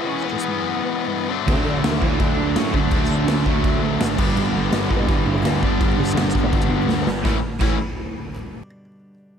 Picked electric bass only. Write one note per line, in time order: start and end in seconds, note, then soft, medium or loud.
1.48 1.65 D2 loud
1.66 1.84 D2 loud
1.84 2.01 D2 medium
2.02 2.19 D2 medium
2.20 2.37 D2 loud
2.38 2.55 D2 medium
2.56 2.73 A2 medium
2.74 2.91 D2 medium
2.92 3.09 D2 loud
3.10 3.27 D2 loud
3.28 3.45 D2 loud
3.46 3.63 D2 loud
3.64 3.81 D2 loud
3.82 4.00 D2 medium
4.01 4.18 G#1 medium
4.19 4.36 G1 medium
4.37 4.54 G1 loud
4.55 4.71 G1 medium
4.72 4.90 G1 loud
4.91 5.08 G1 medium
5.09 5.25 G1 loud
5.26 5.44 G1 loud
5.44 5.62 D2 medium
5.63 5.80 G1 medium
5.81 5.98 G1 loud
5.99 6.16 G1 medium
6.16 6.34 G1 loud
6.35 6.52 G1 loud
6.53 6.70 G1 loud
6.71 6.88 G1 medium
6.89 7.07 D2 medium
7.07 7.25 G1 medium
7.25 7.35 A1 medium
7.61 7.78 A1 loud